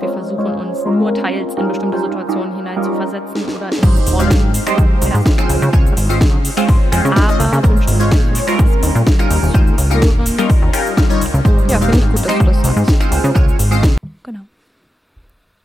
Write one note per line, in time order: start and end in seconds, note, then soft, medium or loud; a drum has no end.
0.02 0.35 G#3 medium
0.02 0.35 C4 medium
0.02 0.35 C#4 medium
0.02 0.35 F4 medium
0.02 0.36 A#4 medium
0.38 0.83 G#3 medium
0.38 0.83 C#4 medium
0.38 0.83 F4 medium
0.38 0.83 C5 medium
0.38 0.83 C#5 medium
0.85 1.54 G#3 medium
0.85 1.54 C4 medium
0.85 1.54 C#4 medium
0.85 1.55 F4 medium
0.85 1.55 A#4 medium
1.57 1.90 G3 medium
1.57 1.90 C#4 medium
1.57 1.90 D#4 medium
1.57 1.90 F4 medium
1.57 1.90 A#4 medium
1.92 2.13 G3 medium
1.92 2.13 C#4 medium
1.92 2.13 D#4 medium
1.92 2.13 F4 medium
1.92 2.14 C5 medium
2.28 2.41 G3 medium
2.28 2.41 C#4 medium
2.28 2.41 D#4 medium
2.28 2.41 F4 medium
2.28 2.41 A#4 medium
2.76 3.09 G3 medium
2.76 3.09 C#4 medium
2.76 3.09 D#4 medium
2.76 3.09 F4 medium
2.76 3.09 A#4 loud
3.35 snare medium
3.48 snare medium
3.72 snare medium
3.82 3.98 G#1 loud
3.82 4.16 G#3 medium
3.82 4.16 C4 medium
3.82 4.16 D#4 medium
3.82 4.16 G4 medium
3.82 4.17 C5 medium
3.82 kick loud
3.82 crash loud
3.82 shaker soft
3.96 shaker soft
4.07 4.32 D#1 medium
4.07 open hi-hat loud
4.07 shaker medium
4.19 4.64 G#3 medium
4.19 4.64 C4 medium
4.19 4.64 D#4 medium
4.19 4.64 G4 medium
4.19 4.64 F5 medium
4.19 shaker soft
4.30 4.59 G#2 loud
4.30 kick loud
4.30 snare loud
4.30 shaker soft
4.54 open hi-hat loud
4.54 shaker medium
4.66 5.35 G#3 medium
4.66 5.35 C4 medium
4.66 5.35 D#4 medium
4.66 5.36 G4 medium
4.66 5.36 C5 medium
4.66 finger snap medium
4.66 shaker soft
4.78 4.86 D#2 medium
4.78 kick loud
4.78 shaker soft
5.02 5.10 C2 medium
5.02 open hi-hat loud
5.02 shaker medium
5.14 5.21 G#2 medium
5.14 shaker soft
5.26 kick loud
5.26 snare loud
5.26 shaker soft
5.38 5.70 G#3 medium
5.38 5.70 C4 medium
5.38 5.71 C#4 medium
5.38 5.71 F4 medium
5.38 5.71 C5 loud
5.38 finger snap medium
5.38 shaker soft
5.49 5.57 C#2 medium
5.49 open hi-hat loud
5.49 shaker medium
5.62 5.69 C#3 loud
5.62 shaker soft
5.73 5.89 C#2 loud
5.73 5.94 G#3 medium
5.73 5.94 C4 medium
5.73 5.94 C#4 medium
5.73 5.94 F4 medium
5.73 5.94 C#5 loud
5.73 kick loud
5.73 shaker soft
5.86 shaker soft
5.97 6.22 G#1 medium
5.97 open hi-hat loud
5.97 shaker medium
6.09 6.22 G#3 medium
6.09 6.22 C4 medium
6.09 6.22 C#4 medium
6.09 6.22 F4 medium
6.09 6.22 C5 medium
6.09 shaker soft
6.21 6.50 C#3 loud
6.21 kick loud
6.21 snare loud
6.21 shaker soft
6.45 open hi-hat loud
6.45 shaker medium
6.57 6.89 G#3 medium
6.57 6.90 C4 medium
6.57 6.90 C#4 medium
6.57 6.90 F4 medium
6.57 6.90 C5 loud
6.57 finger snap medium
6.57 shaker soft
6.68 6.76 G#2 medium
6.68 kick loud
6.68 open hi-hat medium
6.68 shaker soft
6.92 7.00 F2 medium
6.92 7.13 G#3 medium
6.92 7.13 C4 medium
6.92 7.13 C#4 medium
6.92 7.13 F4 medium
6.92 7.14 C5 loud
6.92 finger snap medium
6.92 open hi-hat loud
6.92 shaker medium
7.05 7.12 C#3 loud
7.05 shaker soft
7.16 7.26 G#3 medium
7.16 7.26 C4 medium
7.16 7.26 C#4 medium
7.16 7.26 F4 medium
7.16 7.26 C5 loud
7.16 kick loud
7.16 snare loud
7.16 shaker soft
7.28 7.41 G#3 loud
7.28 7.41 C4 medium
7.28 7.41 C#4 medium
7.28 7.41 F4 medium
7.28 7.41 D#5 loud
7.28 shaker soft
7.40 7.48 C#2 medium
7.40 open hi-hat loud
7.40 shaker medium
7.53 7.60 C#3 loud
7.53 shaker soft
7.63 7.79 A#1 loud
7.63 7.97 G#3 medium
7.63 7.97 C4 medium
7.63 7.97 C#4 medium
7.63 7.97 F4 medium
7.63 7.97 A#4 medium
7.63 kick loud
7.63 shaker soft
7.77 shaker soft
7.87 8.13 G#1 medium
7.87 open hi-hat loud
7.87 shaker medium
8.00 8.44 G#3 medium
8.00 8.45 C#4 medium
8.00 8.45 F4 medium
8.00 8.45 C5 medium
8.00 8.45 C#5 medium
8.00 shaker soft
8.11 8.40 A#2 loud
8.11 kick loud
8.11 snare loud
8.11 shaker soft
8.35 open hi-hat loud
8.35 shaker medium
8.47 9.16 G#3 medium
8.47 9.16 C4 medium
8.47 9.16 C#4 medium
8.47 9.16 F4 medium
8.47 9.17 A#4 loud
8.47 finger snap medium
8.47 shaker soft
8.59 8.67 G#2 medium
8.59 kick loud
8.59 shaker soft
8.83 8.91 D#2 medium
8.83 open hi-hat loud
8.83 shaker medium
8.95 9.02 A#2 medium
8.95 shaker soft
9.07 kick loud
9.07 snare loud
9.07 shaker soft
9.19 9.51 G3 medium
9.19 9.52 C#4 medium
9.19 9.52 D#4 medium
9.19 9.52 F4 medium
9.19 9.52 A#4 loud
9.19 finger snap medium
9.19 shaker soft
9.30 9.38 D#2 medium
9.30 open hi-hat loud
9.30 shaker medium
9.43 9.50 D#1 loud
9.43 shaker soft
9.54 9.70 D#2 loud
9.54 9.75 G3 medium
9.54 9.75 C#4 medium
9.54 9.75 D#4 medium
9.54 9.75 F4 medium
9.54 9.75 C5 loud
9.54 kick loud
9.54 shaker soft
9.67 shaker soft
9.78 10.04 C#2 medium
9.78 open hi-hat loud
9.78 shaker medium
9.90 10.03 G3 medium
9.90 10.03 C#4 medium
9.90 10.03 D#4 medium
9.90 10.03 F4 medium
9.90 10.03 A#4 medium
9.90 shaker soft
10.02 10.31 D#1 loud
10.02 kick loud
10.02 snare loud
10.02 shaker soft
10.26 open hi-hat loud
10.26 shaker medium
10.38 10.71 G3 medium
10.38 10.71 C#4 medium
10.38 10.71 D#4 medium
10.38 10.71 F4 medium
10.38 10.71 A#4 loud
10.38 finger snap medium
10.38 shaker soft
10.50 kick loud
10.50 open hi-hat medium
10.50 shaker soft
10.62 10.69 D#2 medium
10.73 10.94 G3 medium
10.73 10.94 C#4 medium
10.73 10.95 D#4 medium
10.73 10.95 F4 medium
10.73 10.95 A#4 loud
10.73 finger snap medium
10.73 open hi-hat loud
10.73 shaker medium
10.86 shaker soft
10.97 11.07 G3 medium
10.97 11.07 C#4 medium
10.97 11.07 D#4 medium
10.97 11.07 F4 medium
10.97 11.07 A#4 medium
10.97 kick loud
10.97 snare loud
10.97 shaker soft
11.09 11.22 G3 loud
11.09 11.22 C#4 medium
11.09 11.22 D#4 medium
11.09 11.22 F4 medium
11.09 11.22 C#5 loud
11.09 shaker soft
11.21 11.31 C#2 soft
11.21 open hi-hat loud
11.21 shaker medium
11.34 11.41 C#2 medium
11.34 shaker soft
11.45 11.60 G#1 loud
11.45 11.78 G#3 medium
11.45 11.78 C4 medium
11.45 11.78 D#4 medium
11.45 11.78 G4 medium
11.45 11.78 C5 medium
11.45 kick loud
11.45 shaker soft
11.58 shaker soft
11.69 11.94 D#1 medium
11.69 open hi-hat loud
11.69 shaker medium
11.81 12.26 G#3 medium
11.81 12.26 C4 medium
11.81 12.26 D#4 medium
11.81 12.26 G4 medium
11.81 12.26 F5 medium
11.81 shaker soft
11.93 12.21 G#2 loud
11.93 kick loud
11.93 snare loud
11.93 shaker soft
12.16 open hi-hat loud
12.16 shaker medium
12.28 12.97 G#3 medium
12.28 12.97 C4 medium
12.28 12.97 D#4 medium
12.28 12.97 G4 medium
12.28 12.98 C5 loud
12.28 finger snap medium
12.28 shaker soft
12.40 12.48 D#2 medium
12.40 kick loud
12.40 shaker soft
12.64 12.72 C2 medium
12.64 open hi-hat loud
12.64 shaker medium
12.76 12.83 G#2 medium
12.76 shaker soft
12.88 kick loud
12.88 snare loud
12.88 shaker soft
13.00 13.33 G#3 medium
13.00 13.33 C4 medium
13.00 13.33 C#4 medium
13.00 13.33 F4 medium
13.00 13.33 C5 loud
13.00 finger snap medium
13.00 shaker soft
13.12 13.19 C#2 medium
13.12 open hi-hat loud
13.12 shaker medium
13.24 13.31 C#3 loud
13.24 shaker soft
13.35 13.51 C#2 loud
13.35 13.56 G#3 medium
13.35 13.56 C4 medium
13.35 13.56 C#4 medium
13.35 13.56 F4 medium
13.35 13.56 C#5 loud
13.35 kick loud
13.35 shaker soft
13.48 shaker soft
13.59 13.85 G#1 medium
13.59 open hi-hat loud
13.59 shaker medium
13.71 13.84 G#3 medium
13.71 13.84 C4 medium
13.71 13.84 C#4 medium
13.71 13.84 F4 medium
13.71 13.84 C5 medium
13.71 shaker soft
13.83 13.98 C#3 loud
13.83 kick loud
13.83 snare loud
13.83 shaker soft